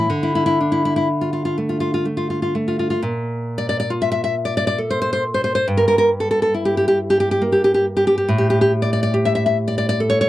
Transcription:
0.10 D3
0.23 E4
0.35 E4
0.46 E4
0.61 D4
0.72 E4
0.85 E4
0.96 E4
1.21 F4
1.33 F4
1.45 F4
1.58 A3
1.69 F4
1.80 F4
1.94 F4
2.05 A3
2.17 F4
2.30 F4
2.42 F4
2.55 A3
2.68 F4
2.79 F4
2.90 F4
3.02 A#2
3.58 D5
3.69 D5
3.80 D5
3.90 F4
4.02 E5
4.12 E5
4.24 E5
4.45 D5
4.57 D5
4.67 D5
4.78 A4
4.90 C5
5.02 C5
5.13 C5
5.34 C5
5.44 C5
5.55 C5
5.68 G2
5.77 A#4
5.88 A#4
5.98 A#4
6.20 A4
6.31 A4
6.42 A4
6.54 E4
6.65 G4
6.77 G4
6.88 G4
7.10 G4
7.20 G4
7.31 G4
7.42 A#3
7.52 G4
7.64 G4
7.74 G4
7.97 G4
8.07 G4
8.18 G4
8.29 A2
8.38 G4
8.50 G4
8.61 G4
8.82 D5
8.93 D5
9.03 D5
9.14 G4
9.25 E5
9.35 E5
9.46 E5
9.68 D5
9.78 D5
9.89 D5
10.00 A4
10.10 C#5
10.21 C#5

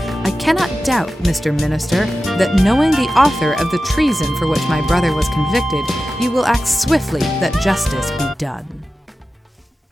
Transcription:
Already playing: A#1 A#2 D3 F3 A#3 D4 G4 A4
0.26 closed hi-hat
0.57 A#2 D3 F3 A#3 D4 A4, snare, closed hi-hat
0.89 F3 A#3 D4 A4, closed hi-hat
1.22 F3 A#3 D4 A4, kick, closed hi-hat
1.56 A#1 F3 A#3 D4 A4, closed hi-hat
1.89 A#2 D3 F3 A#3 D4 A4, snare, closed hi-hat
2.24 G2 A#4 D5 F5, closed hi-hat
2.57 C2 C3 G3 A#3 E4 G4 G5, kick, closed hi-hat
2.92 F5 A5 C6, closed hi-hat
3.22 C3 G3 A#3 E4 G4, closed hi-hat
3.26 snare
3.56 A#3 E4 G4 D6, closed hi-hat
3.88 G3 A#3 E4 C6, kick, closed hi-hat
3.93 G4
4.23 C2 A#3 E4 G4, closed hi-hat
4.55 C3 G3 A#3 E4 G4, snare, closed hi-hat
4.89 C2 C6, kick, closed hi-hat
5.20 C2 C3 G3 A#3 E4 G4, kick, closed hi-hat
5.55 closed hi-hat
5.86 C3 G3 A#3 E4 G4, snare, closed hi-hat
6.20 A#3 E4 G4, closed hi-hat
6.53 G3 A#3 E4 G4, kick, closed hi-hat
6.86 C2 A#3 E4 G4, closed hi-hat
7.18 C3 G3 A#3 E4 G4, snare, closed hi-hat
7.53 A1 E5, kick, closed hi-hat
7.69 G4 A#4 D5
7.83 G1 G2 D3 F3 A#3 D4 G4 C5, kick, closed hi-hat
8.04 A#4
8.19 F5, closed hi-hat

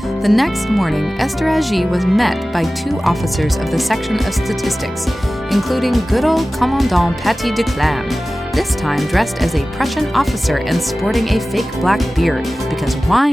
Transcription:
Already playing: C6
0.03 G1 G2 G3 C4 E4 C5 E5 G5
0.46 A1 G3 C4 E4 A4 C5
0.89 G1 G2 G3 D4 F4 G4 B4 D5 F5 B5
1.18 C2
1.32 B1 G3 D4 F4 B4
1.76 C2 C3 G3 C4 E4 B4 E5
2.19 D2 G3 C4 E4 D5
2.63 E2 G3 C4 E4 G4, snare
2.91 F2 E5, high tom
3.00 G5
3.06 A#1 G3 C4 E4 A4 B5, mid tom
3.20 mid tom
3.34 B1, floor tom
3.42 floor tom
3.49 C2 C3 G3 C4 E4 B4 D5, kick, closed hi-hat
3.78 snare, closed hi-hat
3.93 A1 G3 C4 E4 A4 B4, closed hi-hat
4.20 kick, snare, closed hi-hat
4.36 B1 G3 C4 E4 G4 B4, kick, closed hi-hat
4.64 C2, snare, closed hi-hat
4.72 E4
4.79 E2 G3 C4 E4 A4, closed hi-hat
5.07 D4, kick, snare, closed hi-hat
5.22 A1 A2 G3 B3 C4 E4 A4 C5 G5 A5, kick, closed hi-hat
5.30 C4
5.51 snare, closed hi-hat
5.65 E2 G3 C4 E4 A4, closed hi-hat
5.93 kick, snare, closed hi-hat
6.09 D2 G3 C4 E4 A4, kick, closed hi-hat
6.37 C2, snare, closed hi-hat
6.52 D#1 G3 C4 E4 A4, closed hi-hat
6.80 kick, snare, closed hi-hat
6.96 F1 F3 A3 C4 D4 F4 A4 C5 D5 F5 C6, kick, closed hi-hat
7.24 snare, closed hi-hat
7.39 G1 A3 D4 F4 A4 D5, closed hi-hat
7.67 kick, snare, closed hi-hat
7.83 A1 A3 D4 F4 G4 D5, kick, closed hi-hat
8.10 B1, snare, closed hi-hat
8.19 F4
8.26 F1 A3 D4 F4 G4, closed hi-hat
8.53 F#1 G4, kick, snare, closed hi-hat
8.69 G1 G2 F3 G3 B3 D4 F4 G4 B4 G5 B5, kick, closed hi-hat
8.98 snare, closed hi-hat
9.12 B1 G3 D4 F4 D5, kick, closed hi-hat
9.41 kick, snare, closed hi-hat
9.56 A1 G3 D4 F4 B4, kick, closed hi-hat
9.84 D2, snare, closed hi-hat
9.99 A#1 G3 D4 F4 D5, closed hi-hat
10.27 B1, kick, snare, closed hi-hat
10.43 C2 C3 E3 G3 B3 C4 E4 G4 B4 E5 G5, kick, closed hi-hat
10.72 snare, closed hi-hat
10.86 A1 G3 C4 E4 A4, closed hi-hat
11.14 kick, snare, closed hi-hat
11.29 B1 G3 C4 E4 B4, kick, closed hi-hat
11.57 E4 C5, snare, closed hi-hat
11.72 A#1 G3 C4 E4 A4, closed hi-hat
12.00 B1 B3 G4, kick, snare, closed hi-hat
12.16 C2 C3 E3 G3 A3 B3 C4 E4 G4 A4 G5 A5, kick, closed hi-hat
12.23 C4
12.45 snare, closed hi-hat
12.59 B1 G3 C4 E4 A4 C5, closed hi-hat
12.87 C4 A4, kick, snare, closed hi-hat
13.02 A1 A2 F3 G3 A3 C#4 F4 G4 A4 C#5 F5, kick, closed hi-hat
13.08 G4

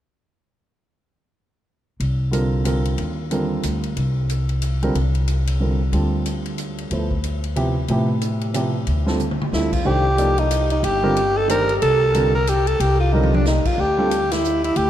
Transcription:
2.00 C2, ride
2.31 D3 G3 C4 F4 A#4, hi-hat pedal, ride
2.64 D3 G3 C4 F4 A#4, hi-hat pedal, ride
2.85 ride
2.98 D#2, ride
3.31 D3 G3 C4 F4 A#4, hi-hat pedal, ride
3.63 D2, hi-hat pedal, ride
3.84 ride
3.97 C2, ride
4.29 hi-hat pedal, ride
4.49 ride
4.62 hi-hat pedal, ride
4.82 D3 G3 C4 F4 A#4, ride
4.95 C2, ride
5.15 ride
5.28 hi-hat pedal, ride
5.47 ride
5.60 D3 G3 C4 F4 A#4
5.92 D2 D3 G3 C4 F4 A4, ride
6.26 hi-hat pedal, ride
6.46 ride
6.58 hi-hat pedal, ride
6.78 ride
6.91 D2 F3 B3 E4 A4 C5, ride
7.11 kick
7.24 hi-hat pedal, ride
7.44 ride
7.56 C3 F3 B3 E4 G4, ride
7.88 A2 C3 F3 B3 E4 G4, ride
8.21 hi-hat pedal, ride
8.41 ride
8.54 C3 F3 B3 E4 G4, hi-hat pedal, ride
8.87 D2, ride
9.06 D3 G3 C4 F4 A4, snare
9.19 hi-hat pedal, mid tom
9.31 mid tom
9.41 mid tom
9.52 D2 D3 G3 C4 E4 F4 A4, snare
9.72 F4, kick, crash
9.85 C2 D#3 A3 D4 G4 C5
10.18 F3 A#3 D#4 A4 D5, hi-hat pedal, ride
10.38 D#4, ride
10.51 hi-hat pedal, ride
10.70 D#4, ride
10.83 G1 G4, ride
11.03 D3 G3 C4 F4 A#4
11.17 ride
11.37 A4
11.48 D#3 A3 D4 G4 A#4 C5, hi-hat pedal, ride
11.69 ride
11.82 C2 A4, ride
12.14 D3 G3 C4 F4 A#4, hi-hat pedal, ride
12.35 A#4
12.47 G4, hi-hat pedal, ride
12.67 A4, ride
12.80 C2 G4, ride
13.00 F4
13.13 D3 G3 C4 D#4 F4 A#4, high tom
13.23 high tom
13.34 D4, high tom
13.45 D#4, snare, hi-hat pedal
13.65 F4, muted upright bass stroke, kick, crash
13.78 D2 G4
13.98 D3 G3 C4 F4 A4
14.11 hi-hat pedal, ride
14.31 E4, snare, ride
14.44 hi-hat pedal
14.64 E4, ride
14.76 D2 G4, ride

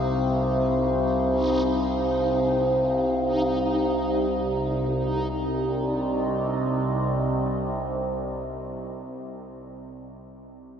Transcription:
Already playing: C2 C3 C4 D#4 G4 C5 F5
4.89 C2 C3 C4
5.07 G4
5.22 D5
5.39 D#5

